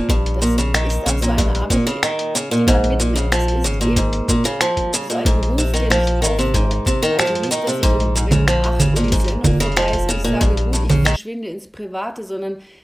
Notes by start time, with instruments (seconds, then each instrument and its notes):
0.09 sub bass A#1, steel-string acoustic guitar G2, kick, closed hi-hat, shaker
0.26 closed hi-hat
0.42 steel-string acoustic guitar A#2, shaker
0.58 steel-string acoustic guitar C#3, closed hi-hat, shaker
0.74 steel-string acoustic guitar D#3, finger snap, closed hi-hat, shaker
0.90 closed hi-hat
1.06 sub bass A#1, steel-string acoustic guitar C#3, shaker
1.22 steel-string acoustic guitar A#2, closed hi-hat, shaker
1.38 steel-string acoustic guitar G2, kick, closed hi-hat, shaker
1.55 closed hi-hat
1.70 steel-string acoustic guitar A#2, kick, shaker
1.87 steel-string acoustic guitar C#3, closed hi-hat, shaker
2.03 steel-string acoustic guitar D#3, finger snap, closed hi-hat, shaker
2.19 closed hi-hat
2.35 steel-string acoustic guitar C#3, shaker
2.51 steel-string acoustic guitar A#2, shaker
2.67 sub bass A#1, steel-string acoustic guitar G#2, kick, closed hi-hat, shaker
2.84 closed hi-hat
3.00 steel-string acoustic guitar A#2, shaker
3.16 steel-string acoustic guitar C#3, closed hi-hat, shaker
3.32 steel-string acoustic guitar F3, finger snap, closed hi-hat, shaker
3.48 closed hi-hat
3.64 sub bass G#1, steel-string acoustic guitar C#3, shaker
3.81 steel-string acoustic guitar A#2, closed hi-hat, shaker
3.96 steel-string acoustic guitar G#2, kick, closed hi-hat, shaker
4.13 closed hi-hat
4.28 steel-string acoustic guitar A#2, kick, shaker
4.44 steel-string acoustic guitar C#3, closed hi-hat, shaker
4.61 steel-string acoustic guitar F3, finger snap, closed hi-hat, shaker
4.77 kick, closed hi-hat
4.94 steel-string acoustic guitar C#3, shaker
5.10 steel-string acoustic guitar A#2, shaker
5.25 sub bass A#1, steel-string acoustic guitar G#2, kick, closed hi-hat, shaker
5.43 closed hi-hat
5.58 steel-string acoustic guitar C3, shaker
5.74 steel-string acoustic guitar D#3, closed hi-hat, shaker
5.90 steel-string acoustic guitar F3, finger snap, closed hi-hat, shaker
6.07 closed hi-hat
6.22 sub bass G#1, steel-string acoustic guitar D#3, shaker
6.39 steel-string acoustic guitar C3, closed hi-hat, shaker
6.54 steel-string acoustic guitar G#2, kick, closed hi-hat, shaker
6.71 closed hi-hat
6.86 steel-string acoustic guitar C3, kick, shaker
7.03 steel-string acoustic guitar D#3, closed hi-hat, shaker
7.19 steel-string acoustic guitar F3, finger snap, closed hi-hat, shaker
7.27 closed hi-hat
7.35 closed hi-hat
7.43 closed hi-hat
7.51 steel-string acoustic guitar D#3, shaker
7.67 steel-string acoustic guitar C3, shaker
7.83 sub bass A#1, steel-string acoustic guitar G#2, kick, closed hi-hat, shaker
8.00 closed hi-hat
8.16 steel-string acoustic guitar G#2, shaker
8.31 steel-string acoustic guitar C#3, closed hi-hat, low conga, shaker
8.48 steel-string acoustic guitar F3, finger snap, closed hi-hat, shaker
8.64 closed hi-hat
8.79 sub bass G#1, steel-string acoustic guitar C#3, low conga, shaker
8.96 steel-string acoustic guitar A#2, closed hi-hat, shaker
9.00 closed hi-hat
9.04 closed hi-hat
9.08 closed hi-hat
9.12 steel-string acoustic guitar G#2, kick, closed hi-hat, shaker
9.16 closed hi-hat
9.20 closed hi-hat
9.24 closed hi-hat
9.28 closed hi-hat
9.44 sub bass F1, steel-string acoustic guitar A#2, kick, low conga, shaker
9.60 steel-string acoustic guitar C#3, closed hi-hat, shaker
9.66 closed hi-hat
9.72 closed hi-hat
9.77 steel-string acoustic guitar F3, finger snap, closed hi-hat
9.82 closed hi-hat
9.88 closed hi-hat
9.93 kick, closed hi-hat
10.09 steel-string acoustic guitar C#3, shaker
10.24 steel-string acoustic guitar A#2
10.41 sub bass A#1, steel-string acoustic guitar G2, kick, closed hi-hat, shaker
10.57 closed hi-hat
10.73 steel-string acoustic guitar G2, shaker
10.89 steel-string acoustic guitar C#3, closed hi-hat, low conga, shaker
11.05 steel-string acoustic guitar D#3, finger snap, closed hi-hat, shaker